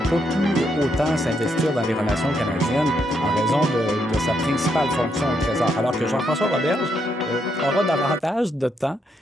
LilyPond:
<<
  \new Staff \with { instrumentName = "Lead electric guitar" } { \time 4/4 \key e \dorian \tempo 4 = 117 fis''8 fis''16 g''16 fis''4 fis''4. r8 | e''8 d''8 b'4 b'4 d''8. r16 | b'8 d''8 b'8 cis''8 d''4 r4 | e''4. fis''8 fis''8. e''16 d''8. r16 | }
  \new Staff \with { instrumentName = "Transistor combo organ" } { \time 4/4 \key e \dorian <fis b b'>1~ | <fis b b'>1~ | <fis b b'>1 | <b e' fis' b'>1 | }
  \new Staff \with { instrumentName = "Clean electric guitar" } { \time 4/4 \key e \dorian <d e cis' fis' b'>8 cis'8 fis'8 cis'8 d8 cis'8 fis'8 b'8 | e8 cis'8 fis'8 cis'8 d8 cis'8 fis'8 b'8 | e8 cis'8 fis'8 cis'8 d8 cis'8 fis'8 b'8 | e,8 g8 fis8 b8 b'8 g8 fis8 g8 | }
  \new Staff \with { instrumentName = "Picked electric bass" } { \clef bass \time 4/4 \key e \dorian e,8. e,8. e,16 r16 e,8 r16 e8 r16 a,8 | e,8. e,8. e,16 r16 e,8 r16 e8 r16 a,8 | e,8. e,8. e,16 r16 e,8 r16 e8 r16 a,8 | r1 | }
  \new DrumStaff \with { instrumentName = "Drums" } \drummode { \time 4/4 <hh bd>8 hh8 <hh sn>8 hh16 bd16 hh8 hh8 <hh sn>8 hh8 | <hh bd>8 hh8 <hh sn>8 hh16 bd16 hh8 hh8 <hh sn>8 hh8 | <hh bd>8 hh8 <hh sn>8 hh8 hh8 <hh bd>8 <hh sn>8 hh8 | r4 r4 r4 r4 | }
>>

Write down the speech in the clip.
pas pu autant s'investir dans les relations canadiennes en raison de, de sa principale fonction au Trésor. Alors que Jean-François Roberge euh, aura davantage de temps